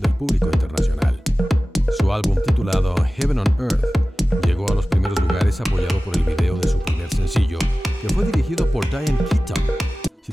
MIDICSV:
0, 0, Header, 1, 4, 480
1, 0, Start_track
1, 0, Tempo, 487805
1, 1484, Time_signature, 4, 2, 24, 8
1, 9916, End_track
2, 0, Start_track
2, 0, Title_t, "Synth texture"
2, 0, Program_c, 0, 99
2, 5324, Note_on_c, 0, 67, 80
2, 9916, Note_off_c, 0, 67, 0
2, 9916, End_track
3, 0, Start_track
3, 0, Title_t, "FM bass"
3, 0, Program_c, 1, 39
3, 283, Note_on_c, 1, 29, 99
3, 440, Note_off_c, 1, 29, 0
3, 765, Note_on_c, 1, 29, 94
3, 921, Note_off_c, 1, 29, 0
3, 1243, Note_on_c, 1, 27, 81
3, 1400, Note_off_c, 1, 27, 0
3, 1723, Note_on_c, 1, 29, 97
3, 1880, Note_off_c, 1, 29, 0
3, 2203, Note_on_c, 1, 29, 107
3, 2360, Note_off_c, 1, 29, 0
3, 2683, Note_on_c, 1, 29, 90
3, 2841, Note_off_c, 1, 29, 0
3, 3163, Note_on_c, 1, 27, 86
3, 3320, Note_off_c, 1, 27, 0
3, 3642, Note_on_c, 1, 29, 97
3, 3800, Note_off_c, 1, 29, 0
3, 4121, Note_on_c, 1, 29, 99
3, 4279, Note_off_c, 1, 29, 0
3, 4602, Note_on_c, 1, 29, 76
3, 4760, Note_off_c, 1, 29, 0
3, 5082, Note_on_c, 1, 36, 77
3, 5240, Note_off_c, 1, 36, 0
3, 5562, Note_on_c, 1, 29, 93
3, 5720, Note_off_c, 1, 29, 0
3, 6044, Note_on_c, 1, 29, 101
3, 6200, Note_off_c, 1, 29, 0
3, 6525, Note_on_c, 1, 29, 99
3, 6681, Note_off_c, 1, 29, 0
3, 7004, Note_on_c, 1, 27, 79
3, 7161, Note_off_c, 1, 27, 0
3, 7484, Note_on_c, 1, 29, 94
3, 7641, Note_off_c, 1, 29, 0
3, 7963, Note_on_c, 1, 29, 102
3, 8120, Note_off_c, 1, 29, 0
3, 8443, Note_on_c, 1, 29, 99
3, 8600, Note_off_c, 1, 29, 0
3, 8923, Note_on_c, 1, 27, 83
3, 9080, Note_off_c, 1, 27, 0
3, 9403, Note_on_c, 1, 29, 96
3, 9560, Note_off_c, 1, 29, 0
3, 9883, Note_on_c, 1, 29, 105
3, 9916, Note_off_c, 1, 29, 0
3, 9916, End_track
4, 0, Start_track
4, 0, Title_t, "Drums"
4, 43, Note_on_c, 9, 36, 96
4, 142, Note_off_c, 9, 36, 0
4, 283, Note_on_c, 9, 42, 86
4, 382, Note_off_c, 9, 42, 0
4, 411, Note_on_c, 9, 61, 53
4, 411, Note_on_c, 9, 64, 85
4, 510, Note_off_c, 9, 61, 0
4, 510, Note_off_c, 9, 64, 0
4, 523, Note_on_c, 9, 36, 100
4, 622, Note_off_c, 9, 36, 0
4, 763, Note_on_c, 9, 42, 86
4, 763, Note_on_c, 9, 61, 52
4, 862, Note_off_c, 9, 42, 0
4, 862, Note_off_c, 9, 61, 0
4, 1004, Note_on_c, 9, 36, 94
4, 1102, Note_off_c, 9, 36, 0
4, 1243, Note_on_c, 9, 42, 84
4, 1342, Note_off_c, 9, 42, 0
4, 1371, Note_on_c, 9, 61, 52
4, 1371, Note_on_c, 9, 64, 88
4, 1470, Note_off_c, 9, 61, 0
4, 1470, Note_off_c, 9, 64, 0
4, 1483, Note_on_c, 9, 36, 113
4, 1582, Note_off_c, 9, 36, 0
4, 1723, Note_on_c, 9, 42, 78
4, 1822, Note_off_c, 9, 42, 0
4, 1852, Note_on_c, 9, 61, 64
4, 1950, Note_off_c, 9, 61, 0
4, 1963, Note_on_c, 9, 36, 93
4, 2062, Note_off_c, 9, 36, 0
4, 2203, Note_on_c, 9, 42, 85
4, 2302, Note_off_c, 9, 42, 0
4, 2331, Note_on_c, 9, 61, 52
4, 2430, Note_off_c, 9, 61, 0
4, 2443, Note_on_c, 9, 36, 106
4, 2542, Note_off_c, 9, 36, 0
4, 2573, Note_on_c, 9, 64, 75
4, 2671, Note_off_c, 9, 64, 0
4, 2683, Note_on_c, 9, 42, 82
4, 2685, Note_on_c, 9, 61, 49
4, 2782, Note_off_c, 9, 42, 0
4, 2784, Note_off_c, 9, 61, 0
4, 2923, Note_on_c, 9, 36, 97
4, 3022, Note_off_c, 9, 36, 0
4, 3163, Note_on_c, 9, 42, 84
4, 3261, Note_off_c, 9, 42, 0
4, 3403, Note_on_c, 9, 36, 116
4, 3501, Note_off_c, 9, 36, 0
4, 3643, Note_on_c, 9, 42, 83
4, 3741, Note_off_c, 9, 42, 0
4, 3772, Note_on_c, 9, 61, 62
4, 3871, Note_off_c, 9, 61, 0
4, 3883, Note_on_c, 9, 36, 92
4, 3982, Note_off_c, 9, 36, 0
4, 4124, Note_on_c, 9, 42, 86
4, 4222, Note_off_c, 9, 42, 0
4, 4252, Note_on_c, 9, 61, 53
4, 4252, Note_on_c, 9, 64, 88
4, 4350, Note_off_c, 9, 61, 0
4, 4350, Note_off_c, 9, 64, 0
4, 4363, Note_on_c, 9, 36, 109
4, 4462, Note_off_c, 9, 36, 0
4, 4603, Note_on_c, 9, 61, 53
4, 4603, Note_on_c, 9, 64, 85
4, 4604, Note_on_c, 9, 42, 88
4, 4701, Note_off_c, 9, 61, 0
4, 4701, Note_off_c, 9, 64, 0
4, 4702, Note_off_c, 9, 42, 0
4, 4843, Note_on_c, 9, 36, 93
4, 4941, Note_off_c, 9, 36, 0
4, 4972, Note_on_c, 9, 37, 51
4, 5070, Note_off_c, 9, 37, 0
4, 5083, Note_on_c, 9, 37, 76
4, 5083, Note_on_c, 9, 42, 88
4, 5181, Note_off_c, 9, 37, 0
4, 5181, Note_off_c, 9, 42, 0
4, 5211, Note_on_c, 9, 37, 66
4, 5212, Note_on_c, 9, 61, 51
4, 5212, Note_on_c, 9, 64, 88
4, 5310, Note_off_c, 9, 37, 0
4, 5310, Note_off_c, 9, 61, 0
4, 5310, Note_off_c, 9, 64, 0
4, 5323, Note_on_c, 9, 36, 124
4, 5422, Note_off_c, 9, 36, 0
4, 5564, Note_on_c, 9, 26, 62
4, 5564, Note_on_c, 9, 42, 91
4, 5662, Note_off_c, 9, 26, 0
4, 5662, Note_off_c, 9, 42, 0
4, 5692, Note_on_c, 9, 61, 70
4, 5790, Note_off_c, 9, 61, 0
4, 5803, Note_on_c, 9, 26, 94
4, 5803, Note_on_c, 9, 36, 100
4, 5901, Note_off_c, 9, 36, 0
4, 5902, Note_off_c, 9, 26, 0
4, 6043, Note_on_c, 9, 42, 91
4, 6141, Note_off_c, 9, 42, 0
4, 6172, Note_on_c, 9, 61, 56
4, 6271, Note_off_c, 9, 61, 0
4, 6283, Note_on_c, 9, 36, 111
4, 6382, Note_off_c, 9, 36, 0
4, 6413, Note_on_c, 9, 64, 82
4, 6511, Note_off_c, 9, 64, 0
4, 6523, Note_on_c, 9, 42, 92
4, 6524, Note_on_c, 9, 61, 56
4, 6622, Note_off_c, 9, 42, 0
4, 6622, Note_off_c, 9, 61, 0
4, 6763, Note_on_c, 9, 26, 93
4, 6763, Note_on_c, 9, 36, 102
4, 6861, Note_off_c, 9, 36, 0
4, 6862, Note_off_c, 9, 26, 0
4, 7004, Note_on_c, 9, 42, 87
4, 7102, Note_off_c, 9, 42, 0
4, 7243, Note_on_c, 9, 36, 120
4, 7342, Note_off_c, 9, 36, 0
4, 7484, Note_on_c, 9, 26, 59
4, 7484, Note_on_c, 9, 42, 91
4, 7582, Note_off_c, 9, 26, 0
4, 7582, Note_off_c, 9, 42, 0
4, 7723, Note_on_c, 9, 26, 98
4, 7723, Note_on_c, 9, 36, 105
4, 7821, Note_off_c, 9, 36, 0
4, 7822, Note_off_c, 9, 26, 0
4, 7963, Note_on_c, 9, 42, 89
4, 8062, Note_off_c, 9, 42, 0
4, 8092, Note_on_c, 9, 61, 56
4, 8092, Note_on_c, 9, 64, 92
4, 8190, Note_off_c, 9, 61, 0
4, 8190, Note_off_c, 9, 64, 0
4, 8203, Note_on_c, 9, 36, 109
4, 8301, Note_off_c, 9, 36, 0
4, 8444, Note_on_c, 9, 42, 96
4, 8444, Note_on_c, 9, 61, 59
4, 8542, Note_off_c, 9, 42, 0
4, 8543, Note_off_c, 9, 61, 0
4, 8683, Note_on_c, 9, 26, 94
4, 8683, Note_on_c, 9, 36, 104
4, 8781, Note_off_c, 9, 36, 0
4, 8782, Note_off_c, 9, 26, 0
4, 8924, Note_on_c, 9, 42, 93
4, 9022, Note_off_c, 9, 42, 0
4, 9052, Note_on_c, 9, 61, 57
4, 9052, Note_on_c, 9, 64, 96
4, 9150, Note_off_c, 9, 61, 0
4, 9150, Note_off_c, 9, 64, 0
4, 9163, Note_on_c, 9, 36, 127
4, 9261, Note_off_c, 9, 36, 0
4, 9403, Note_on_c, 9, 26, 56
4, 9403, Note_on_c, 9, 42, 89
4, 9502, Note_off_c, 9, 26, 0
4, 9502, Note_off_c, 9, 42, 0
4, 9532, Note_on_c, 9, 61, 70
4, 9631, Note_off_c, 9, 61, 0
4, 9643, Note_on_c, 9, 26, 96
4, 9643, Note_on_c, 9, 36, 101
4, 9741, Note_off_c, 9, 36, 0
4, 9742, Note_off_c, 9, 26, 0
4, 9883, Note_on_c, 9, 42, 99
4, 9916, Note_off_c, 9, 42, 0
4, 9916, End_track
0, 0, End_of_file